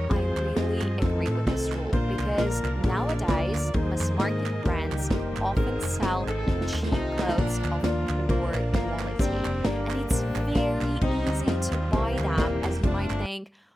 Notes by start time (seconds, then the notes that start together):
0.09 F2 F3 G#3 C4 F4 G#4 C5, kick, ride
0.36 D#2, clap, ride
0.55 F2 G#3 C4 F4 G4 G#4 C5 D#5, snare, ride
0.81 G2, clap, ride
0.99 F2 D#3 A3 C4 D#4 F4 A4, kick, snare, ride
1.03 A4
1.26 A2, clap, ride
1.46 C2 C4 D#4 F4 A4, kick, snare, ride
1.72 snare, clap, ride
1.91 A#1 A#2 D3 F3 A#3 D4 D#4 F4 A#4 C5, kick, ride
1.97 F4
2.19 C2, clap, ride
2.37 A#1 A#3 D4 F4 A#4, snare, ride
2.63 C2, clap, ride
2.82 A#1 A#3 D4 F4 G#4 A#4 D5, kick, snare, ride
3.09 clap, ride
3.28 C#2 A#3 D4 F4 A#4 D5, kick, snare, ride
3.53 D2, clap, ride
3.74 D#2 D#3 G#3 A#3 D#4 G#4 A#4 C5, kick, ride
4.00 F2, clap, ride
4.19 G#2 A#3 D#4 G#4 A#4 C5 D#5, snare, ride
4.46 clap, ride
4.64 D#2 D#3 G3 A#3 D#4 G4 A#4, kick, snare, ride
4.91 C#2, clap, ride
5.10 F#1 A#3 D#4 G4 A#4 C5, kick, snare, ride
5.36 G1, clap, ride
5.56 G#1 G#2 D#3 G#3 C4 D#4 G#4 A#4 C5, kick, ride
5.82 F1, clap, ride
6.01 G1 C4 D#4 G#4 C5, snare, ride
6.27 G#1 C4 D#4 A4, clap, ride
6.46 F1 D#3 A3 C4 D#4 F4 A4, kick, snare
6.61 snare
6.73 D#2, clap
6.83 snare
6.91 C2 A3 C4 D#4 F4 G4 A5, kick, snare
7.18 snare, clap
7.29 snare
7.37 A#1 A#2 F3 A#3 D4 F4 A#4 D5, kick, crash
7.63 D2, clap, ride
7.83 D#2 A#3 D4 F4 A#4 D5, snare, ride
8.09 D2, clap, ride
8.27 C2 D3 F3 A#3 D4 F4 A#4 C5, kick, ride
8.54 A#1, clap, ride
8.73 G1 D3 F3 A#3 D4 F4 A#4 F5, kick, snare, ride
8.99 snare, clap, ride
9.19 G1 G2 G3 A3 A#3 C4 D4 G4 A#4 D5, kick, ride
9.24 A#3
9.45 F1, clap, ride
9.64 G1 D3 G3 A#3 D4 G4 A#4 D5, snare, ride
9.90 clap, ride
10.09 A#1 G3 A#3 D4 G4 A#4 C5, kick, snare, ride
10.35 A1, clap, ride
10.55 A#1 A#3 D4 F4 G4 A#4 F5, kick, snare, ride
10.81 B1, snare, clap, ride
11.01 C2 C3 G3 C4 D#4 G4 C5 D#5, kick, ride
11.26 D2, clap, ride
11.46 F2 C4 D#4 F4 G4 C5 D#5, snare, ride
11.71 D#2, clap, ride
11.92 C2 C3 E3 G3 A#3 C4 E4 F4 G4 A#4 C5, kick, snare, ride
11.98 G4
12.18 D2, clap, ride
12.38 D#1 E3 G3 A#3 C4 E4 G4 A#4 D5, kick, snare, ride
12.63 E1, snare, clap, ride
12.82 F1 F3 G#3 A3 C4 D4 F4 A4 C5, kick, ride
12.89 A3
13.09 G1, clap, ride